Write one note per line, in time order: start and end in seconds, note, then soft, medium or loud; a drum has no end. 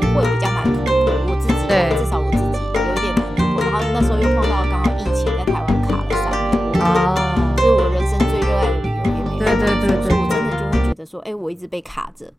0.00 0.60 A#1 medium
0.00 0.23 D4 soft
0.00 1.59 F4 loud
0.00 1.65 G4 loud
0.00 0.42 G4 medium
0.00 0.22 G4 soft
0.00 0.30 A4 medium
0.00 high conga soft
0.00 low conga medium
0.00 claves medium
0.05 0.23 A#3 soft
0.23 1.56 A#4 loud
0.23 muted steel-string acoustic guitar stroke medium
0.23 cowbell loud
0.23 high conga soft
0.44 0.85 F4 medium
0.44 2.05 D5 loud
0.44 cowbell medium
0.44 high conga soft
0.64 1.63 C2 medium
0.64 0.85 D3 medium
0.64 0.85 F3 medium
0.64 0.86 A#3 medium
0.64 0.86 D4 medium
0.64 0.85 G4 medium
0.64 cowbell medium
0.64 high conga medium
0.86 1.07 A#3 soft
0.86 1.07 D4 medium
0.86 1.06 G4 medium
0.86 1.06 C5 medium
0.86 2.59 C5 loud
0.86 claves medium
1.06 1.27 C3 medium
1.06 1.27 D#3 medium
1.06 1.27 G3 medium
1.06 1.27 D4 medium
1.06 1.28 D4 medium
1.06 1.26 G4 medium
1.06 cowbell loud
1.06 high conga soft
1.27 1.48 G3 soft
1.27 1.48 D4 soft
1.27 1.48 G4 medium
1.27 1.69 G4 medium
1.27 high conga soft
1.48 1.68 C3 medium
1.48 1.69 D#3 medium
1.48 1.69 G3 medium
1.48 1.69 D4 medium
1.48 1.68 G4 medium
1.48 2.82 A4 loud
1.48 cowbell medium
1.48 high conga loud
1.48 claves medium
1.69 2.29 C2 medium
1.69 1.90 G3 soft
1.69 1.90 D4 soft
1.69 1.90 G4 medium
1.69 3.75 G4 medium
1.69 1.90 C5 medium
1.69 cowbell medium
1.69 high conga soft
1.90 2.11 D4 medium
1.90 muted steel-string acoustic guitar stroke medium
1.90 cowbell loud
1.90 high conga soft
2.12 2.53 G4 medium
2.12 high conga soft
2.32 3.31 G1 medium
2.32 2.53 C3 medium
2.32 2.53 D#3 medium
2.32 2.53 G3 medium
2.32 2.53 D4 medium
2.32 2.53 G4 medium
2.32 cowbell medium
2.32 high conga medium
2.32 claves medium
2.54 2.75 G3 soft
2.54 2.74 D4 soft
2.54 2.74 G4 soft
2.54 2.74 D5 medium
2.54 high conga soft
2.74 2.95 D3 medium
2.74 2.95 F3 medium
2.74 2.95 A#3 medium
2.74 2.96 D4 medium
2.74 2.95 G4 medium
2.74 2.94 G4 medium
2.74 3.60 A#4 loud
2.74 cowbell loud
2.74 high conga soft
2.74 claves medium
2.96 3.17 A#3 soft
2.96 3.16 D4 soft
2.96 3.16 G4 soft
2.96 3.37 D5 medium
2.96 4.44 D5 loud
2.96 high conga soft
3.17 3.37 D3 medium
3.17 3.37 F3 medium
3.17 3.38 A#3 medium
3.17 3.38 D4 medium
3.17 3.36 G4 medium
3.17 cowbell medium
3.17 high conga loud
3.37 3.96 D2 medium
3.37 3.58 A#3 soft
3.37 3.58 D4 soft
3.37 3.58 G4 medium
3.37 3.79 G4 medium
3.37 5.11 C5 loud
3.37 high conga soft
3.37 low conga medium
3.37 claves medium
3.58 3.87 A#4 loud
3.58 muted steel-string acoustic guitar stroke medium
3.58 cowbell loud
3.58 high conga soft
3.79 4.20 F4 medium
3.79 4.29 A4 medium
3.79 cowbell medium
3.79 high conga soft
4.00 4.99 C2 medium
4.00 4.21 D3 medium
4.00 4.21 F3 medium
4.00 4.21 A#3 medium
4.00 4.22 D4 medium
4.00 4.21 G4 medium
4.00 cowbell medium
4.00 high conga medium
4.22 4.43 A#3 soft
4.22 4.43 D4 soft
4.22 4.42 G4 soft
4.22 6.07 A#4 medium
4.22 4.42 C5 medium
4.22 high conga medium
4.22 claves medium
4.42 4.63 C3 medium
4.42 4.63 D#3 medium
4.42 4.64 G3 medium
4.42 4.63 D4 medium
4.42 4.64 D4 medium
4.42 4.62 G4 medium
4.42 6.04 D5 loud
4.42 cowbell loud
4.42 high conga soft
4.64 4.85 G3 soft
4.64 4.84 D4 soft
4.64 4.84 G4 soft
4.64 5.04 G4 medium
4.64 high conga soft
4.84 5.05 C3 medium
4.84 5.05 D#3 medium
4.84 5.05 G3 medium
4.84 5.06 D4 medium
4.84 5.05 G4 medium
4.84 cowbell medium
4.84 high conga loud
4.84 claves medium
5.05 5.44 C2 medium
5.05 5.26 G3 soft
5.05 5.26 D4 soft
5.05 5.26 G4 soft
5.05 5.26 C5 medium
5.05 cowbell medium
5.05 high conga soft
5.26 5.47 D4 medium
5.26 muted steel-string acoustic guitar stroke medium
5.26 cowbell loud
5.26 high conga soft
5.47 5.67 A1 medium
5.47 5.88 G4 medium
5.47 high bongo medium
5.47 high conga soft
5.68 6.67 G1 medium
5.68 5.89 C3 medium
5.68 5.89 D#3 medium
5.68 5.89 G3 medium
5.68 5.89 D4 medium
5.68 5.88 G4 medium
5.68 cowbell medium
5.68 low bongo medium
5.68 high conga medium
5.68 claves medium
5.89 6.11 G3 soft
5.89 6.10 D4 soft
5.89 6.10 G4 soft
5.89 6.10 D5 medium
5.89 low bongo medium
5.89 high conga soft
6.10 6.31 D3 medium
6.10 6.31 F3 medium
6.10 6.31 A#3 medium
6.10 6.31 D4 medium
6.10 8.31 F4 medium
6.10 6.31 G4 medium
6.10 6.30 G4 medium
6.10 cowbell loud
6.10 high conga soft
6.10 claves medium
6.31 6.52 A#3 soft
6.31 6.52 D4 soft
6.31 6.52 G4 medium
6.31 6.80 G4 loud
6.31 6.72 D5 medium
6.31 high conga soft
6.52 6.73 D3 medium
6.52 6.73 F3 medium
6.52 6.73 A#3 medium
6.52 6.73 D4 medium
6.52 6.72 G4 medium
6.52 cowbell medium
6.52 high conga loud
6.73 7.32 D2 medium
6.73 6.94 A#3 soft
6.73 6.94 D4 soft
6.73 6.93 G4 soft
6.73 7.14 G4 medium
6.73 6.85 A4 medium
6.73 high conga soft
6.73 low conga medium
6.73 claves medium
6.80 8.41 G4 medium
6.85 7.01 A4 medium
6.95 7.01 A#4 loud
6.95 muted steel-string acoustic guitar stroke medium
6.95 cowbell loud
6.95 high conga soft
7.16 7.56 F4 medium
7.16 8.77 D5 loud
7.16 cowbell medium
7.16 high conga soft
7.36 8.35 C2 medium
7.36 7.57 D3 medium
7.36 7.57 F3 medium
7.36 7.57 A#3 medium
7.36 7.57 D4 medium
7.36 7.56 G4 medium
7.36 cowbell medium
7.36 high conga medium
7.57 7.79 A#3 soft
7.57 7.78 D4 soft
7.57 7.78 G4 medium
7.57 9.29 C5 loud
7.57 7.78 C5 medium
7.57 claves medium
7.78 7.99 C3 medium
7.78 7.99 D#3 medium
7.78 7.99 G3 medium
7.78 7.99 D4 medium
7.78 7.98 G4 medium
7.78 cowbell loud
7.78 high conga soft
8.00 8.21 G3 soft
8.00 8.20 D4 soft
8.00 8.20 G4 soft
8.00 8.40 G4 medium
8.00 high conga soft
8.20 8.41 C3 medium
8.20 8.41 D#3 medium
8.20 8.41 G3 medium
8.20 8.42 D4 medium
8.20 8.41 G4 medium
8.20 9.53 A4 loud
8.20 cowbell medium
8.20 high conga loud
8.20 claves medium
8.42 8.81 C2 medium
8.42 8.63 G3 soft
8.42 8.63 D4 medium
8.42 10.46 G4 loud
8.42 8.62 G4 medium
8.42 8.62 C5 medium
8.42 cowbell medium
8.42 high conga soft
8.63 8.83 D4 medium
8.63 muted steel-string acoustic guitar stroke medium
8.63 cowbell loud
8.63 high conga soft
8.84 9.03 A1 medium
8.84 9.25 G4 medium
8.84 high conga soft
9.04 10.04 G1 medium
9.04 9.25 C3 medium
9.04 9.26 D#3 medium
9.04 9.26 G3 medium
9.04 9.26 D4 medium
9.04 9.25 G4 medium
9.04 cowbell medium
9.04 high conga medium
9.04 claves medium
9.26 9.47 G3 soft
9.26 9.47 D4 soft
9.26 9.46 G4 medium
9.26 9.46 D5 medium
9.26 high conga soft
9.46 9.67 D3 medium
9.46 9.67 F3 medium
9.46 9.67 A#3 medium
9.46 9.68 D4 medium
9.46 9.67 G4 medium
9.46 10.30 A#4 loud
9.46 cowbell loud
9.46 high conga soft
9.46 claves medium
9.67 9.89 A#3 soft
9.67 9.89 D4 soft
9.67 9.88 G4 soft
9.67 10.93 D5 loud
9.67 10.09 D5 medium
9.67 high conga soft
9.88 10.09 D3 medium
9.88 10.09 F3 medium
9.88 10.10 A#3 medium
9.88 10.10 D4 medium
9.88 10.09 G4 medium
9.88 cowbell medium
9.88 high conga loud
10.10 10.69 D2 medium
10.10 10.30 A#3 soft
10.10 10.31 D4 soft
10.10 10.50 G4 medium
10.10 10.30 G4 soft
10.10 10.93 C5 loud
10.10 high conga soft
10.10 low conga medium
10.10 claves medium
10.31 10.93 A#4 loud
10.31 muted steel-string acoustic guitar stroke medium
10.31 cowbell loud
10.31 high conga soft
10.52 10.93 F4 medium
10.52 cowbell medium
10.52 high conga soft
10.73 10.93 C2 medium
10.73 10.93 D3 medium
10.73 10.93 F3 medium
10.73 10.93 A#3 medium
10.73 10.93 D4 medium
10.73 10.93 G4 medium
10.73 10.92 G4 medium
10.73 cowbell medium
10.73 high conga medium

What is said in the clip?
会比较难突破。我自己、啊，至少我自己有一点难突破。然后那时候又碰到刚好疫情，在台湾卡了三年，我、哦、就是我人生最热爱的旅游也没办法做，所以我真的就会觉得说，哎、欸，我一直被卡着。